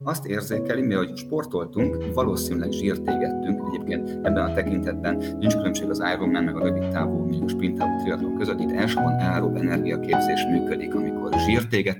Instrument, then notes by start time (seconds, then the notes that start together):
felt piano
Already playing: C#3 C#5
0.52 B3 E4 C#5
1.79 E2 B4
2.20 G#3 B3 F#4
2.65 G#3 B3 F#4
3.08 G#3 B3 F#4 F#5
3.48 G#3 B3 F#4
3.88 G#3 B3 F#4
4.25 E2 E5
4.65 G#3 C#4 D#4
5.06 G#3 C#4 D#4
5.45 G#3 C#4 D#4 D#5
5.82 G#3 C#4 D#4
6.23 G#3 C#4 D#4
6.61 F#2 C#5
6.99 A#3 C#4 F#4
7.41 A#3 C#4 F#4
7.81 A#3 C#4 F#4 G#5
8.20 A#3 C#4 F#4
8.59 A#3 C#4 F#4
8.97 B2 F#5
9.36 G#3 D#4 F#4
9.75 G#3 D#4 F#4
10.13 G#3 D#4 F#4 F#5
10.53 G#3 D#4 F#4
10.94 G#3 D#4 F#4
11.33 E2 G#5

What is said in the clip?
Azt érzékeli, mi, hogy sportoltunk, valószínűleg zsírt égettünk. Egyébként ebben a tekintetben nincs különbség az Ironman meg a rövid távú, mondjuk a sprint távú triatlon között. Itt elsősorban aerob energiaképzés működik, amikor zsírt